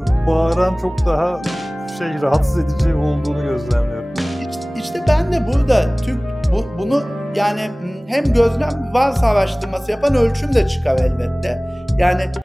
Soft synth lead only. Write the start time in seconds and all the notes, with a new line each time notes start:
Already playing: F5
0.09 G#5
0.55 A#5
1.01 G5
2.39 C5
3.30 D5
3.76 D5
4.21 F5
5.58 D#5
6.24 D#5
6.47 C5
6.92 D5
8.28 E5
8.73 F5
9.64 G5
11.00 E5
12.36 G5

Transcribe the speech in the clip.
bağıran, çok daha şey rahatsız edici olduğunu gözlemliyorum. İşte, ben de burada Türk bu, bunu yani m, hem gözlem varsa araştırması yapan ölçüm de çıkar elbette. Yani